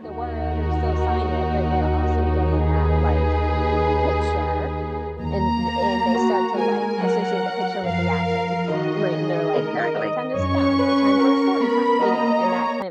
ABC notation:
X:1
M:3/4
L:1/16
Q:1/4=71
K:Ebm
V:1 name="Violin section"
B12 | c8- c3 z | b6 a2 g4 | f4 e6 z2 |
d'6 c'2 b4 |]
V:2 name="Viola section"
E12- | E8- E3 z | z4 G2 B6 | B4 G2 A2 B2 e2 |
d2 c2 B4 e2 d2 |]
V:3 name="Violin section"
G12 | A8- A3 z | z4 [GB]4 [GB]4 | z4 [EB]4 [EB]4 |
z4 [GB]4 [GB]4 |]
V:4 name="Cello section" clef=bass
E,,12- | E,,8- E,,3 z | B,6 A,2 G,4 | F,4 E,6 z2 |
D6 C2 B,4 |]
V:5 name="Double bass section" clef=bass
E,,12- | E,,8- E,,3 z | E,,4 z8 | G,,4 z8 |
G,,4 z8 |]